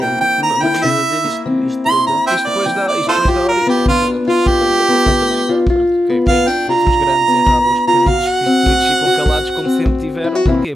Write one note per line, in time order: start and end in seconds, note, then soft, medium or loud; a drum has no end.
0.00 0.19 G2 medium
0.00 0.82 A#3 medium
0.00 0.82 C4 medium
0.00 0.62 E4 medium
0.00 0.20 G5 medium
0.21 0.78 E3 medium
0.21 0.41 G5 loud
0.43 0.64 A#5 medium
0.63 0.83 E4 medium
0.63 0.85 G5 medium
0.83 1.40 C3 medium
0.83 1.84 E4 medium
0.83 1.42 E5 loud
1.24 2.45 A#3 medium
1.46 2.01 E3 medium
1.46 3.24 C4 medium
1.86 3.06 E4 medium
1.86 2.05 C6 loud
2.07 2.62 G2 medium
2.07 2.25 A#5 medium
2.27 2.34 C5 medium
2.27 2.34 E5 medium
2.27 2.48 G5 medium
2.47 3.25 A#3 medium
2.47 2.69 D5 medium
2.66 3.22 E3 medium
2.66 2.86 G5 medium
2.88 3.06 D5 medium
3.07 3.27 E4 medium
3.07 3.15 F4 medium
3.07 3.17 A4 medium
3.07 3.31 C5 loud
3.25 3.83 G2 medium
3.25 4.27 F4 medium
3.25 kick medium
3.29 3.47 G4 medium
3.48 3.67 A#4 medium
3.67 4.86 B3 medium
3.67 3.87 G4 medium
3.86 4.43 D3 medium
3.86 6.29 D4 medium
3.86 4.07 F4 loud
3.86 kick medium
4.28 5.47 F4 medium
4.28 4.49 F4 medium
4.46 5.03 G2 medium
4.46 5.64 G4 loud
4.46 kick medium
4.88 5.66 B3 medium
5.06 5.63 D3 medium
5.06 kick medium
5.49 5.66 F4 medium
5.67 6.24 G2 medium
5.67 6.68 F4 medium
5.67 kick medium
6.10 6.28 B3 medium
6.27 6.84 D3 medium
6.27 6.48 B3 medium
6.27 6.49 F5 loud
6.27 kick medium
6.48 8.08 D4 medium
6.48 6.67 G5 medium
6.69 7.86 F4 medium
6.69 7.85 A#5 loud
6.87 7.43 G2 medium
6.87 kick medium
7.28 8.05 B3 medium
7.47 8.03 D3 medium
7.47 kick medium
7.87 8.05 F4 medium
7.87 8.10 A#5 loud
8.06 8.63 D3 medium
8.06 8.66 F#4 medium
8.06 8.29 F5 medium
8.06 kick medium
8.27 10.03 F#5 loud
8.46 9.64 C4 medium
8.66 9.23 A3 medium
8.66 9.05 F#4 medium
8.66 kick medium
9.06 10.24 F#4 medium
9.26 9.83 A2 medium
9.26 kick medium
9.65 10.44 C4 medium
9.86 10.42 A3 medium
9.86 kick medium
10.24 10.35 E4 medium
10.35 10.46 F#4 medium
10.45 10.65 C3 medium
10.45 10.65 E3 medium
10.45 10.65 A#3 medium
10.45 10.65 C4 medium
10.45 10.65 E4 medium
10.45 kick medium